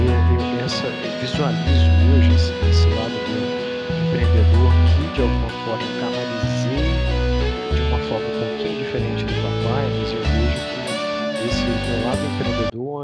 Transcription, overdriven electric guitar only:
\new Staff \with { instrumentName = "Overdriven electric guitar" } { \time 4/4 \key e \major \tempo 4 = 94 e,8 gis8 fis8 gis8 b8 fis8 gis8 fis8 | e,8 gis8 fis8 gis8 b8 fis8 gis8 fis8 | b,8 b8 fis8 b8 dis'8 fis8 b8 fis8 | d8 a8 d8 a8 a,8 e8 g8 e8 |
\key d \lydian <d fis a d' fis'>16 <a d' fis'>16 <fis a d' fis'>8 <d fis a d' fis'>8. <a d' fis'>16 <g, d g b d' g'>16 <g b d' g'>16 <g b d' g'>8 <g, d g b d' g'>16 <g b d' g'>16 <g b d' g'>16 <g b d' g'>16 | }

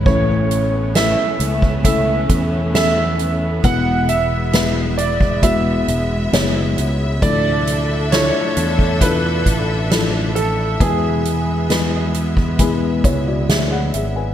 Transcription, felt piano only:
\new Staff \with { instrumentName = "Felt piano" } { \time 4/4 \key e \mixolydian \tempo 4 = 67 << { <a, e>4. r2 r8 | b,4. r2 r8 | a,4. r2 r8 | b,4. r4 <e' cis''>16 <fis' d''>16 <gis' e''>16 fis''16 <gis' e''>16 <b' gis''>16 | } \\ { <a cis' e' b'>4 <a cis' e' b'>4 <a cis' e' a'>4 <a cis' e' a'>4 | <gis b e' b'>4 <gis b e' b'>4 <gis b e' fis'>4 <gis b e' cis''>4 | <f d' e' a'>4 <d' e' f' a'>4 <d' e' f' a'>4 <f d' e' a'>4 | <gis b e' b'>4 <gis b e' b'>4 <gis b e' gis'>4 r4 | } >> }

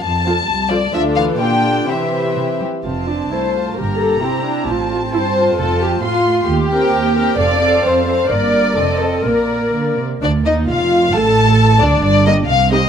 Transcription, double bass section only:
\new Staff \with { instrumentName = "Double bass section" } { \clef bass \time 2/4 \key f \mixolydian \tempo 4 = 132 r2 | \key f \major r2 | r2 | f,,4 r4 |
g,,4 r4 | a,,4 r4 | f,,4 r4 | \key d \phrygian ees,4 r4 |
f,,4 r4 | g,,4 f,,4 | bes,,4 r4 | d,8 ees,8 f,,4 |
a,,4. d,8 | g,,4 c,4 | }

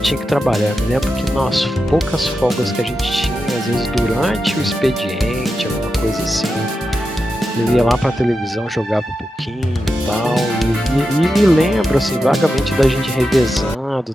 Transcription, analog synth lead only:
\new Staff \with { instrumentName = "Analog synth lead" } { \time 4/4 \key a \phrygian \tempo 4 = 122 c''8 c''4 d''8 e''4 c''4 | d''4 f''4 g''4. f''8 | f''4. d''4. d''4 | e''4 g''4 a''4. f''8 |
g''4. a''2 r8 | \key d \minor r8 f''16 a''16 g''8. f''4 d''8. d''8 | e''8. d''16 c''8 c''4 r4. | }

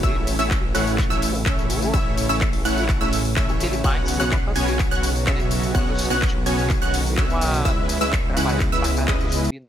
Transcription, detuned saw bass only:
\new Staff \with { instrumentName = "Detuned saw bass" } { \clef bass \time 4/4 \key b \mixolydian \tempo 4 = 126 a,,8. a,,8. a,,8. a,,8. a,,4 | a,,8. a,,8. a,,8. a,,8. a,,4 | b,,8. b,,8. b,,8. b,,8. b,,4 | b,,8. b,,8. b,,8. b,,8. b,,4 |
cis,8. cis,8. cis,8. cis,8. cis,4 | }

